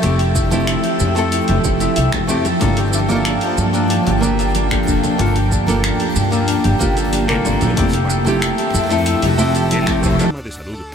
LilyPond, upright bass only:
\new Staff \with { instrumentName = "Upright bass" } { \clef bass \time 4/4 \key f \major \tempo 4 = 93 f,,4 r8 f,8 r16 f,,16 f,,16 r16 c,16 r16 f,16 r16 | g,,4 r8 g,8 r16 g,,4~ g,,16 f,,16 r16 | g,,4 r8 g,8 r16 g,,16 g,,8. r16 g,,16 bes,,16 | f,,4 r8 f,8 r16 f,,4~ f,,16 c,16 r16 | }